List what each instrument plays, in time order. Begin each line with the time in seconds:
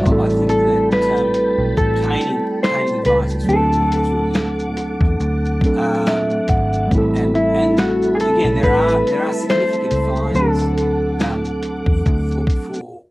Already playing: tine electric piano F#4 D5, string machine A4 A5
0.01 tine electric piano G3 A3
0.06 fingered electric bass A1, tine electric piano C4 E4, string machine G5 B5, kick, shaker
0.12 tine electric piano A4
0.29 shaker
0.49 clean electric guitar A4, closed hi-hat, shaker
0.91 clean electric guitar B4, finger snap, snare, shaker
1.16 shaker
1.34 closed hi-hat, shaker
1.58 fingered electric bass B1
1.77 fingered electric bass A1, clean electric guitar A4, kick, shaker
2.02 shaker
2.21 closed hi-hat, shaker
2.63 clean electric guitar C5, finger snap, snare, shaker
2.87 shaker
3.05 fingered electric bass C#2, clean electric guitar B4, closed hi-hat, shaker
3.30 shaker
3.44 tine electric piano F#3 A3
3.48 fingered electric bass D2, tine electric piano C4 D4, clean electric guitar A4, string machine F#5 D6, shaker
3.54 tine electric piano A4
3.72 shaker
3.92 closed hi-hat, shaker
4.34 finger snap, snare, shaker
4.59 shaker
4.77 closed hi-hat, shaker
5.01 fingered electric bass E2, kick
5.20 fingered electric bass D2, shaker
5.45 shaker
5.61 tine electric piano F#3 A3 C4 D4, kick, closed hi-hat, shaker
5.66 tine electric piano A4
6.06 tine electric piano E5, finger snap, snare, shaker
6.30 shaker
6.48 fingered electric bass G#1, tine electric piano F#5, kick, closed hi-hat, shaker
6.73 shaker
6.87 tine electric piano G3 A3
6.91 fingered electric bass A1, tine electric piano C4 E4, string machine A4 E5 B5, kick, shaker
6.98 tine electric piano A4
7.16 shaker
7.35 clean electric guitar E4, closed hi-hat, shaker
7.77 clean electric guitar F#4, finger snap, snare, shaker
8.02 shaker
8.15 clean electric guitar G#4
8.20 clean electric guitar A4, closed hi-hat, shaker
8.44 fingered electric bass B1
8.63 fingered electric bass A1, clean electric guitar B4, kick, shaker
8.88 shaker
9.07 closed hi-hat, shaker
9.49 clean electric guitar C5, finger snap, snare, shaker
9.73 shaker
9.91 fingered electric bass C#2, closed hi-hat, shaker
10.15 shaker
10.31 fingered electric bass D2, tine electric piano F#3 A3, string machine F#5 D6, shaker
10.35 tine electric piano C4 D4, clean electric guitar A4
10.42 tine electric piano G4
10.48 tine electric piano A4
10.58 shaker
10.78 closed hi-hat, shaker
11.20 finger snap, snare, shaker
11.45 shaker
11.63 closed hi-hat, shaker
11.86 fingered electric bass E2, kick
12.06 fingered electric bass D2, kick, shaker
12.31 shaker
12.47 kick, closed hi-hat, shaker
12.73 shaker